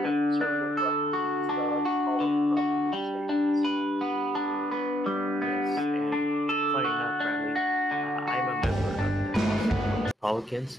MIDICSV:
0, 0, Header, 1, 4, 480
1, 0, Start_track
1, 0, Key_signature, 1, "major"
1, 0, Tempo, 715137
1, 41, Time_signature, 4, 2, 24, 8
1, 6787, End_track
2, 0, Start_track
2, 0, Title_t, "Clean electric guitar"
2, 0, Program_c, 0, 27
2, 0, Note_on_c, 0, 62, 58
2, 33, Note_on_c, 0, 50, 61
2, 273, Note_off_c, 0, 62, 0
2, 275, Note_on_c, 0, 62, 55
2, 519, Note_on_c, 0, 69, 57
2, 760, Note_on_c, 0, 66, 53
2, 998, Note_off_c, 0, 62, 0
2, 1001, Note_on_c, 0, 62, 58
2, 1236, Note_off_c, 0, 66, 0
2, 1239, Note_off_c, 0, 50, 0
2, 1244, Note_on_c, 0, 66, 57
2, 1478, Note_on_c, 0, 50, 56
2, 1715, Note_off_c, 0, 66, 0
2, 1721, Note_off_c, 0, 69, 0
2, 1723, Note_on_c, 0, 66, 56
2, 1961, Note_off_c, 0, 50, 0
2, 1963, Note_off_c, 0, 66, 0
2, 1965, Note_on_c, 0, 55, 60
2, 2206, Note_off_c, 0, 62, 0
2, 2209, Note_on_c, 0, 62, 54
2, 2446, Note_on_c, 0, 71, 65
2, 2692, Note_on_c, 0, 59, 55
2, 2918, Note_off_c, 0, 62, 0
2, 2920, Note_on_c, 0, 62, 57
2, 3156, Note_off_c, 0, 59, 0
2, 3164, Note_off_c, 0, 55, 0
2, 3164, Note_on_c, 0, 59, 58
2, 3397, Note_on_c, 0, 55, 57
2, 3628, Note_off_c, 0, 59, 0
2, 3636, Note_on_c, 0, 59, 56
2, 3644, Note_off_c, 0, 71, 0
2, 3872, Note_off_c, 0, 55, 0
2, 3875, Note_on_c, 0, 50, 63
2, 3879, Note_off_c, 0, 59, 0
2, 4107, Note_off_c, 0, 62, 0
2, 4109, Note_on_c, 0, 62, 57
2, 4356, Note_on_c, 0, 69, 60
2, 4594, Note_on_c, 0, 66, 54
2, 4832, Note_off_c, 0, 62, 0
2, 4834, Note_on_c, 0, 62, 57
2, 5063, Note_off_c, 0, 66, 0
2, 5071, Note_on_c, 0, 66, 60
2, 5078, Note_off_c, 0, 50, 0
2, 5310, Note_on_c, 0, 50, 57
2, 5546, Note_off_c, 0, 66, 0
2, 5554, Note_on_c, 0, 66, 54
2, 5558, Note_off_c, 0, 69, 0
2, 5788, Note_off_c, 0, 50, 0
2, 5790, Note_on_c, 0, 55, 57
2, 5798, Note_off_c, 0, 66, 0
2, 6029, Note_off_c, 0, 62, 0
2, 6032, Note_on_c, 0, 62, 53
2, 6270, Note_on_c, 0, 71, 59
2, 6510, Note_on_c, 0, 59, 55
2, 6745, Note_off_c, 0, 62, 0
2, 6747, Note_on_c, 0, 62, 57
2, 6787, Note_off_c, 0, 55, 0
2, 6787, Note_off_c, 0, 59, 0
2, 6787, Note_off_c, 0, 62, 0
2, 6787, Note_off_c, 0, 71, 0
2, 6787, End_track
3, 0, Start_track
3, 0, Title_t, "Picked electric bass"
3, 0, Program_c, 1, 34
3, 5793, Note_on_c, 1, 31, 78
3, 5946, Note_off_c, 1, 31, 0
3, 6031, Note_on_c, 1, 31, 65
3, 6184, Note_off_c, 1, 31, 0
3, 6270, Note_on_c, 1, 31, 74
3, 6424, Note_off_c, 1, 31, 0
3, 6521, Note_on_c, 1, 31, 71
3, 6671, Note_off_c, 1, 31, 0
3, 6754, Note_on_c, 1, 31, 67
3, 6787, Note_off_c, 1, 31, 0
3, 6787, End_track
4, 0, Start_track
4, 0, Title_t, "Drums"
4, 5794, Note_on_c, 9, 46, 41
4, 5796, Note_on_c, 9, 36, 88
4, 5861, Note_off_c, 9, 46, 0
4, 5863, Note_off_c, 9, 36, 0
4, 6276, Note_on_c, 9, 46, 42
4, 6284, Note_on_c, 9, 38, 98
4, 6343, Note_off_c, 9, 46, 0
4, 6351, Note_off_c, 9, 38, 0
4, 6518, Note_on_c, 9, 36, 76
4, 6585, Note_off_c, 9, 36, 0
4, 6762, Note_on_c, 9, 46, 41
4, 6787, Note_off_c, 9, 46, 0
4, 6787, End_track
0, 0, End_of_file